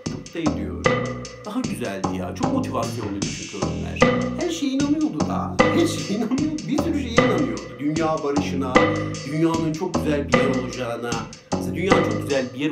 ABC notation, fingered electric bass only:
X:1
M:4/4
L:1/8
Q:1/4=76
K:E
V:1 name="Fingered electric bass" clef=bass
z E,,, B,,, z2 F,,, G,,, z | z E,,, B,,, z2 F,,, G,,, z | z E,,, B,,, z2 F,,, G,,, z | z E,,, B,,, z2 F,,, G,,, z |]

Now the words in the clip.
gıpta ediyorum. Daha güzeldi ya. Çok motivasyonluydu çünkü Ömer. Her şeye inanıyordu da. Her şeye inanıyordu. Bir sürü şeye inanıyordu. Dünya barışına, dünyanın çok güzel bir yer olacağına, mesela dünyanın çok güzel bir yer